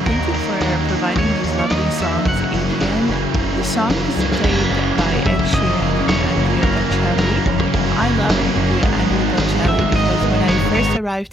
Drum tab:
CC |----------------|----------------|x---------------|----------------|
HH |o-o-o-o-o-o-o-o-|o-o-o-o-o-o-o---|----o---o---o---|o---o---o---o---|
SD |----o-------o---|---oo-------o-oo|----o-------o---|----o-------o---|
BD |o-------o-------|o-------o-------|o-----ooo-------|o-----ooo-------|

CC |----------------|
HH |o---o---o---o---|
SD |----o-------o---|
BD |o-----ooo-------|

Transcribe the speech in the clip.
Thank you for providing these lovely songs, Adrienne. The song is played by Ed Sheeran and Andrea Bocelli. I love Andrea Andrea Bocelli because when I first arrived